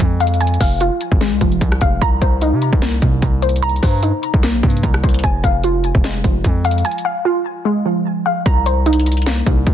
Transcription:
Already playing: synth pluck F3 G#3 F4 F5
0.00 808-style bass F2, kick, closed hi-hat
0.20 synth pluck F5, closed hi-hat
0.27 closed hi-hat
0.34 closed hi-hat
0.41 synth pluck G#5, closed hi-hat
0.47 closed hi-hat
0.54 closed hi-hat
0.61 808-style bass F1, synth pluck F5, kick, open hi-hat
0.80 synth pluck F4, closed hi-hat
1.01 closed hi-hat
1.12 808-style bass G#1, kick
1.21 synth pluck G#3, snare, closed hi-hat
1.32 808-style bass C2
1.41 808-style bass F1, synth pluck F3, kick, closed hi-hat
1.52 closed hi-hat
1.61 808-style bass C2, kick, closed hi-hat
1.72 cross-stick
1.81 808-style bass F1, synth pluck F5, kick, closed hi-hat
2.02 808-style bass C2, synth pluck A#5, kick, closed hi-hat
2.22 808-style bass C2, synth pluck C5, kick, closed hi-hat
2.41 synth pluck D#4, closed hi-hat
2.53 808-style bass C3
2.62 closed hi-hat
2.73 808-style bass C2, kick
2.82 synth pluck A#3, snare, closed hi-hat
3.02 808-style bass C2, synth pluck C3, kick, closed hi-hat
3.22 808-style bass C2, kick, closed hi-hat
3.42 synth pluck C5, closed hi-hat
3.49 closed hi-hat
3.56 closed hi-hat
3.62 synth pluck A#5, closed hi-hat
3.69 closed hi-hat
3.76 closed hi-hat
3.82 808-style bass G2, synth pluck C5, kick, cross-stick, open hi-hat
4.03 synth pluck D#4, closed hi-hat
4.23 closed hi-hat
4.34 808-style bass C2, kick
4.43 synth pluck A#3, snare, closed hi-hat
4.54 808-style bass A#1
4.63 808-style bass G2, synth pluck C3, kick, closed hi-hat
4.70 closed hi-hat
4.77 closed hi-hat
4.83 808-style bass C2, kick, closed hi-hat
4.94 cross-stick
5.04 808-style bass C2, synth pluck C5, kick, closed hi-hat
5.09 closed hi-hat
5.14 closed hi-hat
5.19 closed hi-hat
5.24 808-style bass F1, synth pluck G#5, kick, closed hi-hat
5.44 808-style bass F1, synth pluck F5, kick, closed hi-hat
5.64 synth pluck F4, closed hi-hat
5.84 closed hi-hat
5.95 808-style bass F1, kick
6.04 synth pluck G#3, snare, closed hi-hat
6.24 808-style bass F1, synth pluck F3, kick, closed hi-hat
6.44 808-style bass F2, kick, closed hi-hat
6.65 synth pluck F5, closed hi-hat
6.71 closed hi-hat
6.78 closed hi-hat
6.85 synth pluck G#5, closed hi-hat
6.91 closed hi-hat
6.98 closed hi-hat
7.05 synth pluck F5
7.25 synth pluck F4
7.65 synth pluck G#3
7.86 synth pluck F3
8.26 synth pluck F5
8.46 808-style bass C2, synth pluck A#5, kick, closed hi-hat
8.66 synth pluck C5, closed hi-hat
8.86 synth pluck D#4, closed hi-hat
8.93 closed hi-hat
9.00 closed hi-hat
9.06 closed hi-hat
9.12 closed hi-hat
9.17 closed hi-hat
9.22 closed hi-hat
9.26 synth pluck A#3, snare, closed hi-hat
9.46 808-style bass C2, synth pluck C3, kick, closed hi-hat
9.67 808-style bass C2, kick, closed hi-hat

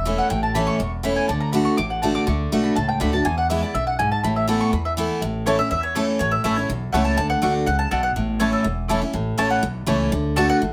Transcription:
Already playing: upright bass E1, steel-string acoustic guitar E2, mandolin E5
0.05 steel-string acoustic guitar E3 A3 C#4 E4
0.18 mandolin F#5
0.30 upright bass A1, steel-string acoustic guitar A2, mandolin G5
0.43 mandolin A5
0.55 steel-string acoustic guitar E3 A3 C#4 E4, mandolin B5
0.67 mandolin C#6
0.80 upright bass E1, steel-string acoustic guitar E2
1.03 steel-string acoustic guitar E3 A3 C#4 E4, mandolin B5
1.16 mandolin G#5
1.28 upright bass D2, steel-string acoustic guitar D3, mandolin A5
1.40 mandolin A#5
1.52 steel-string acoustic guitar D3 A3 D4 F#4, mandolin B5
1.65 mandolin C#6
1.77 upright bass A1, steel-string acoustic guitar A2, mandolin D6
1.90 mandolin F#5
2.02 steel-string acoustic guitar D3 A3 D4 F#4, mandolin A5
2.15 mandolin D6
2.27 upright bass D2, steel-string acoustic guitar D3, mandolin C#6
2.52 upright bass B1, steel-string acoustic guitar D3 A3 D4 F#4
2.64 mandolin B5
2.75 upright bass C#2, steel-string acoustic guitar A2, mandolin A5
2.89 mandolin G5
3.00 upright bass D2, steel-string acoustic guitar D3 A3 D4 F#4, mandolin B5
3.13 steel-string acoustic guitar D4 F#4, mandolin A5
3.25 steel-string acoustic guitar E2, upright bass E2, mandolin G#5
3.38 mandolin F#5
3.50 steel-string acoustic guitar E3 G#3 B3 E4, mandolin E5
3.62 steel-string acoustic guitar B3 E4, mandolin D5
3.74 upright bass B1, steel-string acoustic guitar F#2, mandolin E5
3.87 mandolin F#5
3.99 steel-string acoustic guitar G#2, mandolin G#5
4.12 mandolin A5
4.24 upright bass A1, steel-string acoustic guitar A2, mandolin B5
4.36 mandolin E5
4.48 steel-string acoustic guitar E3 A3 B3 E4, mandolin A5
4.61 mandolin C#6
4.73 upright bass E2, steel-string acoustic guitar E2, mandolin B5
4.85 mandolin E5
4.97 steel-string acoustic guitar E3 A3 B3 E4
5.21 upright bass A1, steel-string acoustic guitar A2
5.46 steel-string acoustic guitar E3 A3 C#4 E4, mandolin A3 E4 C#5 A5
5.59 steel-string acoustic guitar C#4 E4, mandolin E5
5.71 steel-string acoustic guitar E2, upright bass E2, mandolin E5
5.83 mandolin C#5
5.95 steel-string acoustic guitar E3 A3 C#4 E4, mandolin A3 E4 C#5 A5
6.19 upright bass A1, steel-string acoustic guitar A2, mandolin C#5
6.32 mandolin E5
6.44 upright bass A1, steel-string acoustic guitar E3 A3 C#4 E4, mandolin A3 E4 C#5 E5 A5
6.56 steel-string acoustic guitar C#4 E4, mandolin C#5
6.69 upright bass B1, steel-string acoustic guitar E2
6.92 upright bass C#2, steel-string acoustic guitar E3 A3 C#4 E4, mandolin A3 E4 C#5 F#5 A5
7.05 mandolin A5
7.17 upright bass D2, steel-string acoustic guitar D3, mandolin A5
7.30 mandolin F#5
7.42 upright bass D2, steel-string acoustic guitar D3 A3 D4 F#4, mandolin A3 F#4 D5 F#5
7.66 upright bass C#2, steel-string acoustic guitar C#3, mandolin F#5
7.79 mandolin A5
7.91 upright bass B1, steel-string acoustic guitar B2, mandolin A3 F#4 D5 F#5 A5
8.03 mandolin F#5
8.16 upright bass A1, steel-string acoustic guitar A2
8.40 steel-string acoustic guitar E3 A3 C#4 E4, mandolin A3 E4 C#5 A5
8.53 mandolin A4
8.64 upright bass E1, steel-string acoustic guitar E2
8.88 steel-string acoustic guitar E3 A3 C#4 E4, mandolin A3 E4 C#5 A5
9.02 steel-string acoustic guitar C#4 E4
9.13 upright bass A1, steel-string acoustic guitar A2
9.38 upright bass A1, steel-string acoustic guitar E3 A3 C#4 E4, mandolin A3 E4 C#5 A5
9.50 mandolin F#5
9.63 upright bass B1, steel-string acoustic guitar E2
9.86 upright bass C#2, steel-string acoustic guitar E3 A3 C#4 E4, mandolin A3 E4 C#5 A5
10.12 upright bass D2, steel-string acoustic guitar D3
10.36 steel-string acoustic guitar D3 A3 D4 F#4, mandolin A3 F#4 D5 F#5 A5
10.49 mandolin F#5
10.61 upright bass A1, steel-string acoustic guitar A2

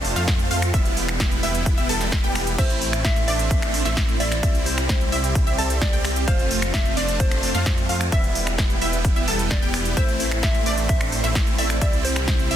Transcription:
Already playing: detuned saw bass F1, supersaw synth A3 C4 D4 F4 C5 A5, synth pluck D5
0.05 open hi-hat
0.16 detuned saw bass F2, supersaw synth A3 C4 F4, synth pluck F5, snare, closed hi-hat
0.28 kick, snare, closed hi-hat
0.39 closed hi-hat
0.51 detuned saw bass F2, supersaw synth A3 C4 F4, synth pluck F5, open hi-hat
0.62 finger snap, closed hi-hat
0.74 detuned saw bass E1, supersaw synth G3 B3 E4 B4 G5, synth pluck E5, kick, closed hi-hat
0.85 closed hi-hat
0.97 open hi-hat
1.08 finger snap, closed hi-hat
1.20 kick, snare, closed hi-hat
1.32 closed hi-hat
1.43 detuned saw bass E1, supersaw synth G3 B3 E4, synth pluck E5, open hi-hat
1.55 closed hi-hat
1.66 kick, closed hi-hat
1.78 detuned saw bass E1, supersaw synth G3 B3 E4, synth pluck E5, closed hi-hat
1.89 detuned saw bass E1, supersaw synth G3 B3 A4, synth pluck A5, open hi-hat
2.01 snare, closed hi-hat
2.12 kick, snare, closed hi-hat
2.24 detuned saw bass E1, supersaw synth G3 B3 G4, synth pluck G5, closed hi-hat
2.35 finger snap, open hi-hat
2.47 closed hi-hat
2.58 detuned saw bass A1, supersaw synth A3 C4 E4 C5, soft synth lead C5, synth pluck E5, kick, closed hi-hat, crash
2.70 closed hi-hat
2.82 open hi-hat
2.93 finger snap, closed hi-hat
3.05 soft synth lead E5, kick, snare, closed hi-hat
3.16 closed hi-hat
3.28 detuned saw bass A1, supersaw synth A3 C4 D4, synth pluck D5, soft synth lead E5, open hi-hat
3.39 closed hi-hat
3.51 kick, closed hi-hat
3.62 finger snap, closed hi-hat
3.74 open hi-hat
3.85 detuned saw bass A1, supersaw synth A3 C4 E4, synth pluck E5, snare, closed hi-hat
3.97 kick, snare, closed hi-hat
4.09 closed hi-hat
4.20 detuned saw bass A1, supersaw synth A3 C4 E4, soft synth lead D5, synth pluck E5, open hi-hat
4.32 finger snap, closed hi-hat
4.43 detuned saw bass C2, supersaw synth G3 C4 E4 G4 E5, synth pluck E5, kick, closed hi-hat
4.55 closed hi-hat
4.66 soft synth lead C5, open hi-hat
4.78 finger snap, closed hi-hat
4.89 kick, snare, closed hi-hat
5.01 closed hi-hat
5.12 detuned saw bass C2, supersaw synth G3 C4 E4, synth pluck E5, open hi-hat
5.24 closed hi-hat
5.35 kick, closed hi-hat
5.47 detuned saw bass C2, supersaw synth G3 C4 E4, synth pluck E5, closed hi-hat
5.58 detuned saw bass C2, supersaw synth G3 C4 A4, synth pluck A5, open hi-hat
5.70 closed hi-hat
5.81 soft synth lead D5, kick, snare, closed hi-hat
5.93 detuned saw bass C2, supersaw synth G3 C4 G4, synth pluck G5, closed hi-hat
6.05 finger snap, open hi-hat
6.16 closed hi-hat
6.28 detuned saw bass F1, supersaw synth A3 C4 F4 C5 A5, soft synth lead C5, synth pluck F5, kick, closed hi-hat
6.39 closed hi-hat
6.51 open hi-hat
6.62 finger snap, closed hi-hat
6.74 soft synth lead E5, kick, snare, closed hi-hat
6.85 closed hi-hat
6.97 detuned saw bass F1, supersaw synth A3 C4 D4, soft synth lead D5, synth pluck D5, open hi-hat
7.08 closed hi-hat
7.20 soft synth lead C5, kick, closed hi-hat
7.31 finger snap, closed hi-hat
7.43 open hi-hat
7.55 detuned saw bass F2, supersaw synth A3 C4 F4, synth pluck F5, snare, closed hi-hat
7.66 kick, snare, closed hi-hat
7.78 closed hi-hat
7.89 detuned saw bass F2, supersaw synth A3 C4 F4, synth pluck F5, open hi-hat
8.01 finger snap, closed hi-hat
8.12 detuned saw bass E1, supersaw synth G3 B3 E4 B4 G5, synth pluck E5, soft synth lead E5, kick, closed hi-hat
8.24 closed hi-hat
8.35 open hi-hat
8.47 finger snap, closed hi-hat
8.58 kick, snare, closed hi-hat
8.70 closed hi-hat
8.81 detuned saw bass E1, supersaw synth G3 B3 E4, synth pluck E5, open hi-hat
8.93 closed hi-hat
9.05 kick, closed hi-hat
9.16 detuned saw bass E1, supersaw synth G3 B3 E4, synth pluck E5, closed hi-hat
9.28 detuned saw bass E1, supersaw synth G3 B3 A4, synth pluck A5, open hi-hat
9.39 closed hi-hat
9.51 soft synth lead D5, kick, snare, closed hi-hat
9.62 detuned saw bass E1, supersaw synth G3 B3 G4, synth pluck G5, closed hi-hat
9.74 finger snap, open hi-hat
9.85 closed hi-hat
9.97 detuned saw bass A1, supersaw synth A3 C4 E4 C5, soft synth lead C5, synth pluck E5, kick, closed hi-hat
10.08 closed hi-hat
10.20 open hi-hat
10.31 finger snap, closed hi-hat
10.43 soft synth lead E5, kick, snare, closed hi-hat
10.55 closed hi-hat
10.66 detuned saw bass A1, supersaw synth A3 C4 D4, synth pluck D5, open hi-hat
10.78 closed hi-hat
10.89 soft synth lead E5, kick, closed hi-hat
11.01 finger snap, closed hi-hat
11.12 open hi-hat
11.24 detuned saw bass A1, supersaw synth A3 C4 E4, synth pluck E5, snare, closed hi-hat
11.35 kick, snare, closed hi-hat
11.47 closed hi-hat
11.58 detuned saw bass A1, supersaw synth A3 C4 E4, soft synth lead D5, synth pluck E5, open hi-hat
11.70 finger snap, closed hi-hat
11.81 detuned saw bass C2, supersaw synth G3 C4 E4 G4 E5, synth pluck E5, kick, closed hi-hat
11.93 closed hi-hat
12.05 soft synth lead C5, open hi-hat
12.16 finger snap, closed hi-hat
12.28 kick, snare, closed hi-hat
12.39 closed hi-hat
12.51 detuned saw bass C2, supersaw synth G3 C4 E4, synth pluck E5, open hi-hat

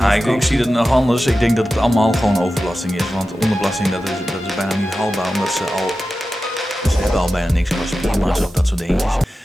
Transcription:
0.00 ambient pad F2 F3 C4 G#4, violin section F5, riser
0.21 closed hi-hat
0.42 kick, snare, closed hi-hat
0.64 violin section D#5, closed hi-hat
0.85 kick, snare, closed hi-hat
1.18 closed hi-hat
1.28 violin section F5, kick, snare, closed hi-hat
1.50 closed hi-hat
1.71 kick, snare, closed hi-hat
1.92 violin section F5, closed hi-hat
2.14 kick, snare, closed hi-hat
2.35 closed hi-hat
2.57 violin section F5, kick, snare, closed hi-hat
2.89 closed hi-hat
3.00 violin section C5, kick, snare, closed hi-hat
3.21 closed hi-hat
3.42 violin section G#5, kick, snare, closed hi-hat
3.64 snare, closed hi-hat
3.85 kick, snare, closed hi-hat
4.07 violin section F5, snare, closed hi-hat
4.28 kick, snare, closed hi-hat
4.50 snare
4.61 closed hi-hat
4.71 violin section G#5, kick, snare, closed hi-hat
4.92 snare, closed hi-hat
5.14 kick, snare, closed hi-hat
5.25 snare
5.35 violin section A#5, snare, closed hi-hat
5.46 snare
5.57 kick, snare, closed hi-hat
5.68 snare
5.78 snare, closed hi-hat
5.89 snare
6.00 violin section C6, kick, snare, closed hi-hat
6.11 snare
6.21 snare
6.32 snare, closed hi-hat
6.42 violin section D#6, snare
6.57 snare
6.71 snare
6.85 wobble bass F1, ambient pad F3 F4 G#4 C5, kick, closed hi-hat, crash, sub drop
7.07 closed hi-hat
7.28 closed hi-hat
7.50 kick, closed hi-hat
7.71 snare, closed hi-hat
7.92 snare
8.04 wobble bass F1, closed hi-hat
8.14 closed hi-hat
8.25 wobble bass F#1
8.35 open hi-hat
8.57 kick, closed hi-hat
8.78 closed hi-hat
8.89 wobble bass F1
9.00 closed hi-hat

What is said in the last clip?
Nou, ik, ik, zie het nog anders. Ik denk dat het allemaal gewoon overbelasting is. Want onderbelasting dat is, dat is bijna niet haalbaar, omdat ze al ze hebben al bijna niks qua spiermassa of dat soort dingetjes.